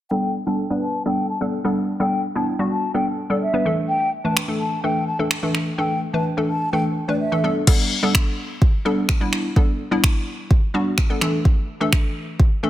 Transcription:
0.11 G3 B3 D4 A4 G5
0.47 G3 B3 D4 A4 A5
0.70 G3 B3 D4 B4
0.82 A5
1.06 G3 B3 D4 A4 G5
1.29 A5
1.41 G3 B3 D4 A4
1.64 G3 B3 D4 A4
2.00 G3 B3 D4 A4 G5
2.35 G3 B3 D4 E4 A5
2.59 G3 B3 D4 F#4
2.71 A5
2.94 G3 B3 D4 A4 G5
3.30 G3 B3 D4 A4 D5
3.42 E5
3.53 G3 B3 D4 B4
3.65 E3 A3 D4 A4
3.89 G5
4.24 E3 A3 D4 B4 A5
4.37 finger snap
4.48 E3 A3 D4 A4
4.60 A5
4.83 E3 A3 D4 A4 G5
5.07 A5
5.19 E3 A3 D4 A4
5.31 finger snap
5.43 E3 A3 D4 A4
5.55 finger snap
5.78 E3 A3 D4 A4 G5
6.13 E3 A3 D4 B4 A5
6.37 E3 A3 D4 A4
6.49 A5
6.73 E3 A3 D4 A4 G5
7.08 E3 A3 D4 B4 D5
7.20 E5
7.32 E3 A3 D4 A4
7.44 G3 B3 D4 A4
7.67 G3 B3 D4 A4, kick, crash
8.03 G3 B3 D4 A4
8.15 finger snap, kick
8.62 kick
8.85 G3 B3 D4 A4
9.09 finger snap, kick
9.21 G3 B3 D4 E4
9.33 finger snap
9.56 G3 B3 D4 A4, kick
9.91 G3 B3 D4 E4
10.04 finger snap, kick
10.51 kick
10.74 G3 B3 D4 F#4
10.98 finger snap, kick
11.10 G3 B3 D4 A4
11.21 E3 A3 D4 A4, finger snap
11.45 kick
11.81 E3 A3 D4 A4
11.93 finger snap, kick
12.40 kick
12.63 E3 A3 D4 A4

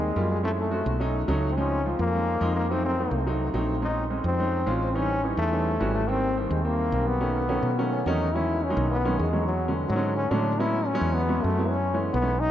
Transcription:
Already playing: D#2 G#3
0.16 F#2 G3 A#3 C4 F4
0.31 G#3
0.43 G#3 A3 C#4 E4
0.60 A3
0.71 G#3 A3 C#4 F#4
0.86 B1
1.00 F#3 A3 C#4 D#4
1.28 C#2 F#3 A3 C#4 D#4
1.50 C4
1.57 F3 G#3 C4 C#4 D#4
1.86 F3 G#3 C4 F4
1.99 F2 A#3
2.14 F3 G#3 C4 D#4
2.41 F2 F3 G#3 C4 D#4
2.56 A#3
2.70 F#3 A3 C4 D#4
2.85 C4
2.99 F#3 A3 C4 D#4
3.11 C2
3.26 F#3 A3 C4 D#4
3.54 A#1 F#3 A3 C4 D#4
3.82 G#3 C4 C#4 D#4
4.10 G#3 C4 C#4 D#4
4.24 F2 C4
4.40 G#3 C4 C#4 D#4
4.66 A1 G#3 C4 C#4 F4
4.83 C4
4.94 E3 G3 C#4 D#4
5.24 E3 G3 C#4 D#4
5.37 E2 A3
5.52 E3 G3 C#4 D#4
5.80 G#1 E3 G3 C#4 F#4
5.94 A3
6.08 D#3 G3 A#3 C4
6.37 D#3 G3 A#3 C4
6.50 D#2 G#3
6.64 D#3 G3 A#3 C4
6.92 B1 D#3 G3 A#3 C4
7.08 B3
7.20 D#3 F#3 A3 C#4
7.49 D#3 F#3 A3 C#4
7.62 B2
7.78 D#3 F#3 A3 C#4
7.93 C#4
8.06 E2 D#3 F#3 A3 C#4 D#4
8.34 D#3 F#3 G#3 C#4 E4
8.63 C#4
8.69 D#3 F#3 G#3 D#4
8.77 B1
8.91 B3
9.05 D#3 F#3 G#3 C#4
9.19 E2 G#3
9.33 D#3 F#3 G#3 C#4
9.46 F#3
9.68 D3 F#3 G#3 C#4
9.88 G#2 F#3
9.95 D3 F#3 G#3 C#4
10.16 C#4
10.30 A2 D3 F#3 G#3 C#4 D4
10.59 F#3 G#3 B3 C#4 E4
10.86 C#4
10.94 F#3 G#3 B3 C#4
11.01 E2
11.14 B3
11.28 F#3 G#3 B3 C#4
11.44 F#2 A3
11.58 F#3 G#3 B3 E4
11.70 C#4
11.94 E3 G#3 A3 C#4
12.12 B1 B3
12.21 E3 G#3 A3 C#4
12.40 D#4

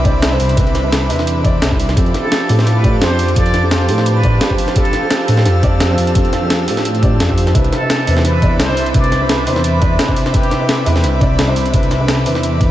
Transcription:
Already playing: C2 C4 E5 B5 D6
0.04 C3 C4 D4 E4 D5, kick, closed hi-hat
0.22 snare, closed hi-hat
0.31 C3 C4 D4 E4 C5
0.40 C2, open hi-hat
0.49 closed hi-hat
0.56 C3 C4 D4 E4 B4, kick, closed hi-hat
0.67 closed hi-hat
0.75 snare, closed hi-hat
0.83 C3 C4 D4 E4 B4
0.92 snare, closed hi-hat
1.09 E2 C3 C4 D4 E4 B4, open hi-hat
1.19 snare
1.27 closed hi-hat
1.44 C3 C4 D4 E4 D5, kick, closed hi-hat
1.62 C2, snare, closed hi-hat
1.71 C3 C4 D4 E4 C5, kick
1.80 open hi-hat
1.89 snare, closed hi-hat
1.96 F2 F3 C4 D4 G4 A4 F5 A5 D6, kick, closed hi-hat
2.06 closed hi-hat
2.14 A4, snare, closed hi-hat
2.23 F3 C4 D4 G4 A4
2.32 snare, closed hi-hat
2.48 A2 F3 C4 D4 G4 A4, open hi-hat
2.59 C5, snare
2.67 B4, snare, closed hi-hat
2.83 F3 C4 D4 G4 D5, kick, closed hi-hat
3.02 F2 C5, snare, closed hi-hat
3.10 F3 C4 D4 G4 C5
3.19 open hi-hat
3.28 closed hi-hat
3.36 F3 C4 D4 G4 A4 D5, kick, closed hi-hat
3.46 closed hi-hat
3.54 snare, closed hi-hat
3.62 F3 C4 D4 G4 A4
3.71 C5, snare, closed hi-hat
3.88 A2 F3 C4 D4 G4 A4 C5, open hi-hat
3.98 snare
4.06 B4, closed hi-hat
4.23 F3 C4 D4 G4 D5, kick, closed hi-hat
4.41 snare, closed hi-hat
4.49 F3 C4 D4 G4 C5, kick
4.58 open hi-hat
4.68 snare, closed hi-hat
4.75 F3 C4 D4 G4 A4 E6, kick, closed hi-hat
4.85 closed hi-hat
4.93 snare, closed hi-hat
5.02 F3 C4 D4 G4 A4
5.11 snare, closed hi-hat
5.27 A2 F3 C4 D4 G4 A4, open hi-hat
5.37 snare
5.46 F2, snare, closed hi-hat
5.62 F3 C4 D4 G4 D5, kick, closed hi-hat
5.80 snare, closed hi-hat
5.89 F3 C4 D4 G4 C5
5.98 F2, open hi-hat
6.07 closed hi-hat
6.15 F3 C4 D4 G4 A4, kick, closed hi-hat
6.25 closed hi-hat
6.33 snare, closed hi-hat
6.41 F3 C4 D4 G4 A4
6.50 snare, closed hi-hat
6.67 A2 F3 C4 D4 G4 A4, open hi-hat
6.77 snare, closed hi-hat
6.85 closed hi-hat
6.95 closed hi-hat
7.02 F3 C4 D4 G4 D5, kick, closed hi-hat
7.20 F2, snare, closed hi-hat
7.29 F3 C4 D4 G4 C5, kick
7.38 open hi-hat
7.47 snare, closed hi-hat
7.54 C2 C3 C4 D4 E4 B4 E5 B5 D6, kick, closed hi-hat
7.64 closed hi-hat
7.73 A4, snare, closed hi-hat
7.81 C3 C4 D4 E4 B4
7.90 snare, closed hi-hat
8.07 E2 C3 C4 D4 E4 B4, open hi-hat
8.17 snare
8.25 B4, snare, closed hi-hat
8.42 C3 C4 D4 E4 D5, kick, closed hi-hat
8.59 C2 C5, snare, closed hi-hat
8.68 C3 C4 D4 E4 C5
8.77 open hi-hat
8.86 closed hi-hat
8.94 C3 C4 D4 E4 B4 D5, kick, closed hi-hat
9.04 closed hi-hat
9.12 snare, closed hi-hat
9.20 C3 C4 D4 E4 B4
9.29 B4, snare, closed hi-hat
9.46 E2 C3 C4 D4 E4 B4 C5, open hi-hat
9.56 snare
9.64 B4, closed hi-hat
9.81 C3 C4 D4 E4 D5, kick, closed hi-hat
9.99 snare, closed hi-hat
10.08 C3 C4 D4 E4 C5, kick
10.16 open hi-hat
10.26 snare, closed hi-hat
10.33 C3 C4 D4 E4 G4 B4, kick, closed hi-hat
10.43 closed hi-hat
10.51 snare, closed hi-hat
10.60 C3 C4 D4 E4 B4
10.69 snare, closed hi-hat
10.86 E2 C3 C4 D4 E4 B4, open hi-hat
10.96 snare
11.04 C2, snare, closed hi-hat
11.20 C3 C4 D4 E4 D5, kick, closed hi-hat
11.39 snare, closed hi-hat
11.48 C3 C4 D4 E4 C5
11.56 C2, open hi-hat
11.66 closed hi-hat
11.73 C3 C4 D4 E4 B4, kick, closed hi-hat
11.83 closed hi-hat
11.91 snare, closed hi-hat
12.00 C3 C4 D4 E4 B4
12.08 snare, closed hi-hat
12.25 E2 C3 C4 D4 E4 B4, open hi-hat
12.35 snare
12.43 closed hi-hat
12.60 C3 C4 D4 E4 B4, kick, closed hi-hat

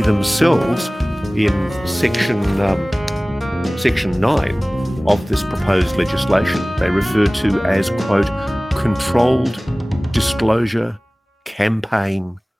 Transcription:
0.01 G#2 C3 F#3 G#3 A#3 C4 D#4, kick, closed hi-hat
0.29 closed hi-hat
0.40 C3
0.50 C3 F#3 G#3 A#3 C#4 D#4, closed hi-hat
0.64 F3
0.73 D#4, closed hi-hat
0.77 snare
1.00 D#2 C3 F#3 G#3 A#3 F4, kick, closed hi-hat
1.12 muted fretless electric bass stroke
1.23 G#2, closed hi-hat
1.42 F3 F#3
1.48 C#2 C#3 F3 G#3 C4 D#4, kick, closed hi-hat
1.69 F#3, closed hi-hat
1.84 F2
1.94 C#3 F3 G#3 C4, closed hi-hat
1.98 F4
2.08 A#2
2.20 snare, closed hi-hat
2.42 G#1 C#3 F3 G#3 A#3 C4, kick, closed hi-hat
2.46 F4
2.56 muted fretless electric bass stroke
2.66 C#2 C4, closed hi-hat
2.91 G#1 B2 F#3 G#3 A#3 D#4, kick, closed hi-hat
3.16 closed hi-hat
3.28 C#2
3.40 B2 F#3 G#3 A#3 D#4, closed hi-hat
3.52 F2
3.64 B3, snare, closed hi-hat
3.87 D#2 B2 F#3 G#3 F#4 A#4, kick, closed hi-hat
4.00 muted fretless electric bass stroke
4.11 G#1, closed hi-hat
4.36 F#1 C3 F#3 G#3 A#3 F4, kick, closed hi-hat
4.61 C4, closed hi-hat
4.73 C2
4.83 C3 F#3 G#3 A#3 F#4, closed hi-hat
4.97 D#2
5.09 snare, closed hi-hat
5.32 C#2 C3 F#3 G#3 A#3 D#4 F#4, kick, closed hi-hat
5.45 muted fretless electric bass stroke
5.57 F#1 F4, closed hi-hat
5.79 G#1 C3 F#3 G#3 A#3 C4 D#4, kick, closed hi-hat
6.06 C#4, closed hi-hat
6.16 C2
6.28 C3 F#3 G#3 A#3 D#4 F#4, closed hi-hat
6.40 F2
6.54 snare, closed hi-hat
6.76 D#2 C3 F#3 G#3 A#3 D#4 F4, kick, closed hi-hat
6.90 muted fretless electric bass stroke
7.01 C2 F#4, closed hi-hat
7.25 C#2 C#3 F3 G#3 C4 D#4, kick, closed hi-hat
7.50 A#3, closed hi-hat
7.62 F2
7.73 C#3 F3 G#3 C4 F4, closed hi-hat
7.87 A#2
7.99 C#4, snare, closed hi-hat
8.21 G#1 C#3 F3 G#3 C4 D#4, kick, closed hi-hat
8.35 muted fretless electric bass stroke
8.47 C#2 D#4, closed hi-hat
8.71 C#2 C#3 F3 G#3 C#4 F4 C5, kick, closed hi-hat
8.96 closed hi-hat
9.07 F2
9.18 C#3 F3 G#3 F4 C5, closed hi-hat
9.31 A#2
9.44 snare
9.57 snare
9.66 G#1 C#3 F3 G#3 C4 G#4, high tom
9.80 muted fretless electric bass stroke, mid tom
9.91 C#2, mid tom
10.04 floor tom
10.14 C#2 C#3 F3 G#3 C4 C#4 F4, kick, floor tom

